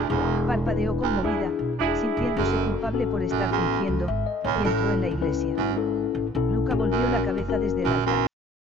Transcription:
0.08 E1 E2 D4 E4 G#4
0.66 D4 E4 B4
1.03 E1 D2
1.23 E2 D4 E4 G#4
1.59 B1
1.79 E1 D4 E4 F#4 G#4
1.88 G#4
2.17 E1
2.37 F#1 F#2 C#4 F#4 G#4
2.44 A4
2.84 A1
2.94 C#4 F#4 A4
3.30 A1 F#2
3.51 E2 C#4 F#4 G#4
3.59 A4
3.88 C#2
4.08 G#1 E5
4.26 D#5
4.44 G1 E2 C#5
4.54 G#1 A4
4.65 A1 A2 C#4 E4 A4
5.11 C#2
5.21 C#4 E4 B4
5.58 G#1 F#2
5.77 C#4 E4 A4
6.15 A1
6.35 B1 C#4 E4 A4
6.71 A#1 C#4 F#4 G#4
6.80 A#4
6.92 F#2
7.38 F#1
7.49 C#4 F#4 A#4
7.85 A#1 F#2
8.06 E2 C#4 F#4 A#4

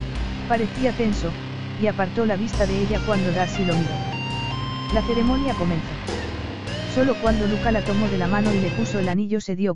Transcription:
Already playing: C2 G2 C3
0.15 C1 C2 G2 C3, kick, crash
0.54 crash
0.74 G1, crash
1.11 C2 G2 C3, kick, crash
1.32 C2 G2 C3
2.52 C1 C2 G2 C3, kick, crash
2.91 A#4, kick
3.12 C1 C5, crash
3.33 D#5
3.49 G1 C2 G2 C3
3.54 F5
3.70 A#1 G5, snare, crash
4.13 A#5
4.30 A1, crash
4.52 C6
4.66 C2 G2 C3
4.89 C1 C2 G2 C3, kick, crash
5.27 kick
5.48 F1, crash
5.84 G1 C2 G2 C3
6.07 D#1, snare, crash
6.67 A#1 D#5, crash
6.87 snare
7.03 C2 G2 C3
7.25 C1 C2 G2 C3, kick, crash
7.50 C#5
7.64 kick
7.85 C1 C5, crash
8.06 A#4
8.21 G1 C2 G2 C3
8.27 C5
8.44 A#1, snare, crash
9.03 A1, crash

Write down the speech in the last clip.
Parecía tenso, y apartó la vista de ella cuando Darcy lo miró. La ceremonia comenzó. Solo cuando Luca la tomó de la mano y le puso el anillo se dio